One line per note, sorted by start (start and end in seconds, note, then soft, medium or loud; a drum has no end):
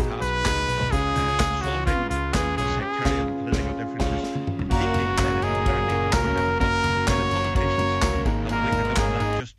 0.00 0.95 B2 medium
0.00 0.43 F#3 medium
0.00 0.45 B3 medium
0.00 0.45 D#4 medium
0.00 0.46 D#4 medium
0.00 0.46 F#4 medium
0.00 0.37 G#4 loud
0.00 0.46 B4 medium
0.00 0.95 B4 medium
0.21 0.41 B1 medium
0.21 0.93 B4 loud
0.21 closed hi-hat medium
0.21 tambourine soft
0.44 0.65 C#2 medium
0.44 0.67 F#3 medium
0.44 0.68 B3 medium
0.44 0.84 D#4 medium
0.44 0.69 D#4 medium
0.44 0.84 F#4 medium
0.44 0.84 G#4 medium
0.44 0.70 B4 medium
0.44 kick loud
0.44 snare medium
0.44 clap medium
0.44 closed hi-hat loud
0.44 tambourine loud
0.68 0.88 B1 medium
0.68 0.92 F#3 medium
0.68 0.93 B3 medium
0.68 0.93 D#4 medium
0.68 0.94 B4 medium
0.68 closed hi-hat medium
0.68 tambourine soft
0.81 floor tom medium
0.91 1.12 C#2 loud
0.91 1.28 C#3 medium
0.91 1.60 C#3 medium
0.91 1.28 G#3 medium
0.91 1.31 C#4 medium
0.91 1.28 C#4 medium
0.91 1.31 F4 medium
0.91 1.27 F4 medium
0.91 1.63 G#4 loud
0.91 1.31 G#4 medium
0.91 1.25 C#5 medium
0.91 kick loud
0.91 closed hi-hat medium
0.91 tambourine soft
1.16 1.36 C#2 medium
1.16 closed hi-hat medium
1.16 floor tom medium
1.16 tambourine soft
1.26 1.62 C#4 soft
1.26 1.63 F4 soft
1.26 1.63 C#5 medium
1.26 closed hi-hat medium
1.39 1.59 C#2 medium
1.39 1.78 C#4 medium
1.39 1.78 F4 medium
1.39 1.78 G#4 medium
1.39 kick loud
1.39 snare loud
1.39 clap medium
1.39 closed hi-hat medium
1.39 tambourine medium
1.62 1.93 C#2 loud
1.62 2.32 G#3 medium
1.62 2.34 C#4 medium
1.62 2.34 F4 medium
1.62 1.85 F#4 medium
1.62 2.36 C#5 medium
1.62 closed hi-hat medium
1.62 tambourine soft
1.86 2.25 C#4 medium
1.86 2.09 F4 medium
1.86 2.26 F4 medium
1.86 2.26 B4 medium
1.86 kick loud
1.86 closed hi-hat medium
2.10 2.30 C#2 medium
2.10 2.35 F4 medium
2.10 closed hi-hat medium
2.33 2.54 D#2 medium
2.33 2.56 G#3 medium
2.33 2.73 C#4 medium
2.33 2.57 C#4 medium
2.33 2.73 F4 medium
2.33 2.58 F4 medium
2.33 2.57 G#4 medium
2.33 2.73 B4 medium
2.33 2.59 C#5 medium
2.33 kick loud
2.33 snare loud
2.33 clap medium
2.33 closed hi-hat loud
2.33 tambourine medium
2.57 2.77 B1 medium
2.57 2.81 G#3 medium
2.57 2.82 C#4 medium
2.57 2.83 F4 medium
2.57 2.80 G#4 medium
2.57 2.83 C#5 medium
2.57 closed hi-hat medium
2.57 tambourine soft
2.69 floor tom medium
2.81 3.26 G#4 medium
3.05 3.21 C#2 medium
3.05 3.22 C#3 loud
3.05 3.21 C#4 medium
3.05 3.23 C#4 medium
3.05 3.21 F4 loud
3.05 3.22 F4 medium
3.05 3.21 C#5 medium
3.05 kick loud
3.05 snare loud
3.05 crash medium
3.11 3.25 G#4 medium
3.52 3.69 C#2 loud
3.52 3.68 G#3 medium
3.52 3.69 C#4 medium
3.52 3.69 F4 loud
3.52 3.69 F4 medium
3.52 3.69 G#4 medium
3.52 3.70 C#5 medium
3.52 kick loud
3.52 snare loud
3.99 4.16 C#2 medium
3.99 4.16 G#3 medium
3.99 4.16 C#4 medium
3.99 4.16 F4 medium
3.99 4.17 F4 loud
3.99 4.16 G#4 medium
3.99 4.18 C#5 loud
3.99 kick loud
3.99 snare loud
3.99 crash medium
4.23 snare medium
4.35 high tom medium
4.47 mid tom medium
4.59 floor tom medium
4.70 4.90 F#1 medium
4.70 5.04 A#2 loud
4.70 5.06 F#3 medium
4.70 5.04 A#3 loud
4.70 5.09 A#3 medium
4.70 5.06 C#4 medium
4.70 5.09 C#4 medium
4.70 5.45 F#4 medium
4.70 5.09 F#4 medium
4.70 5.06 F#4 medium
4.70 5.09 A#4 loud
4.70 5.05 A#4 medium
4.70 kick loud
4.70 crash loud
4.70 tambourine medium
4.94 5.14 F#1 medium
4.94 floor tom medium
4.94 ride medium
4.94 tambourine medium
5.06 5.16 B2 medium
5.06 5.40 F#3 medium
5.06 5.16 B3 medium
5.06 5.41 C#4 medium
5.06 5.42 F#4 medium
5.06 5.42 A#4 medium
5.18 5.38 F#1 medium
5.18 5.37 C#3 medium
5.18 5.57 A#3 medium
5.18 5.37 C#4 medium
5.18 5.57 C#4 medium
5.18 5.57 F#4 medium
5.18 5.57 C#5 medium
5.18 kick loud
5.18 snare loud
5.18 clap medium
5.18 ride medium
5.18 tambourine medium
5.42 5.61 F#1 loud
5.42 5.61 D#3 medium
5.42 5.88 F#3 medium
5.42 5.89 C#4 medium
5.42 5.61 D#4 medium
5.42 5.90 F#4 medium
5.42 6.15 G#4 medium
5.42 5.92 A#4 medium
5.42 ride medium
5.42 tambourine soft
5.55 ride soft
5.65 5.85 F#1 loud
5.65 6.10 A#2 medium
5.65 6.10 A#3 loud
5.65 5.85 A#3 medium
5.65 5.85 C#4 medium
5.65 5.85 F#4 medium
5.65 5.85 C#5 medium
5.65 kick loud
5.65 ride medium
5.65 tambourine soft
5.89 6.09 F#1 medium
5.89 6.25 F#3 medium
5.89 6.08 A#3 medium
5.89 6.08 C#4 medium
5.89 6.25 C#4 medium
5.89 6.09 F#4 medium
5.89 6.25 F#4 medium
5.89 6.09 A#4 medium
5.89 6.23 A#4 medium
5.89 ride medium
5.89 tambourine soft
6.13 6.33 C#2 medium
6.13 6.46 C#3 medium
6.13 6.51 A#3 medium
6.13 6.46 C#4 loud
6.13 6.51 C#4 medium
6.13 6.51 F#4 medium
6.13 6.60 A#4 medium
6.13 6.52 A#4 medium
6.13 kick loud
6.13 snare loud
6.13 clap medium
6.13 ride medium
6.13 tambourine loud
6.24 6.59 C#4 medium
6.24 6.60 F#4 medium
6.24 6.60 A#4 medium
6.24 floor tom medium
6.37 6.56 F1 medium
6.37 ride medium
6.37 tambourine soft
6.59 6.80 F#1 loud
6.59 6.95 F#3 medium
6.59 6.98 A#3 loud
6.59 6.98 C#4 medium
6.59 6.96 C#4 medium
6.59 6.98 F#4 medium
6.59 6.95 F#4 medium
6.59 6.98 A#4 loud
6.59 7.10 A#4 loud
6.59 6.94 A#4 loud
6.59 kick loud
6.59 ride medium
6.59 tambourine medium
6.84 7.03 F#1 medium
6.84 floor tom medium
6.84 ride medium
6.84 tambourine medium
6.95 7.29 F#3 medium
6.95 7.30 C#4 medium
6.95 7.31 F#4 medium
6.95 7.31 A#4 medium
7.07 7.27 F#1 loud
7.07 7.46 A#3 medium
7.07 7.45 C#4 medium
7.07 7.45 F#4 medium
7.07 7.46 A#4 medium
7.07 7.55 C#5 loud
7.07 kick loud
7.07 snare loud
7.07 clap medium
7.07 ride medium
7.07 tambourine medium
7.31 7.50 F#1 loud
7.31 7.76 F#3 medium
7.31 7.78 C#4 medium
7.31 7.79 F#4 loud
7.31 7.81 A#4 medium
7.31 ride soft
7.31 tambourine soft
7.44 ride medium
7.54 7.74 F#1 loud
7.54 7.74 A#3 medium
7.54 7.74 C#4 medium
7.54 7.74 F#4 medium
7.54 7.74 A#4 medium
7.54 8.23 C#5 loud
7.54 kick loud
7.54 ride medium
7.77 7.97 F#1 loud
7.77 8.13 F#3 medium
7.77 7.97 A#3 medium
7.77 7.97 C#4 medium
7.77 8.14 C#4 medium
7.77 7.97 F#4 medium
7.77 8.14 F#4 medium
7.77 7.97 A#4 medium
7.77 8.12 A#4 medium
7.77 ride medium
8.02 8.22 C#2 medium
8.02 8.24 A#3 medium
8.02 8.25 C#4 medium
8.02 8.26 F#4 medium
8.02 8.24 A#4 medium
8.02 kick loud
8.02 snare loud
8.02 clap medium
8.02 ride medium
8.02 tambourine loud
8.13 8.25 C#4 medium
8.13 8.26 F#4 medium
8.13 8.25 A#4 medium
8.13 floor tom medium
8.24 8.64 G#1 medium
8.24 8.84 G#2 medium
8.24 8.93 G#2 medium
8.24 8.84 D#3 medium
8.24 8.85 G#3 medium
8.24 8.83 A#3 medium
8.24 8.83 D#4 medium
8.24 8.84 D#4 medium
8.24 8.83 G#4 medium
8.24 8.84 G#4 medium
8.24 8.83 A#4 loud
8.24 8.83 A#4 medium
8.24 kick loud
8.24 ride medium
8.24 tambourine medium
8.49 8.82 A#2 loud
8.49 8.82 A#3 loud
8.49 8.99 A#4 medium
8.49 ride medium
8.49 tambourine medium
8.72 8.92 G#1 loud
8.72 floor tom medium
8.72 ride medium
8.72 tambourine medium
8.84 9.18 G#2 medium
8.84 8.94 B2 medium
8.84 9.19 D#3 medium
8.84 9.19 G#3 medium
8.84 8.94 B3 medium
8.84 9.20 D#4 medium
8.84 9.20 G#4 medium
8.84 9.20 A#4 medium
8.84 ride soft
8.96 9.16 G#1 medium
8.96 9.16 C#3 medium
8.96 9.35 A#3 medium
8.96 9.16 C#4 medium
8.96 9.35 D#4 medium
8.96 9.35 G#4 medium
8.96 9.40 G#4 medium
8.96 9.35 A#4 medium
8.96 kick loud
8.96 snare loud
8.96 clap medium
8.96 ride medium
8.96 tambourine medium
9.19 9.40 G#1 loud
9.19 9.40 G#2 medium
9.19 9.40 D#3 medium
9.19 9.40 G#3 medium
9.19 9.40 D#4 medium
9.19 9.40 G#4 loud
9.19 9.40 A#4 medium
9.19 ride medium
9.19 tambourine soft
9.33 ride medium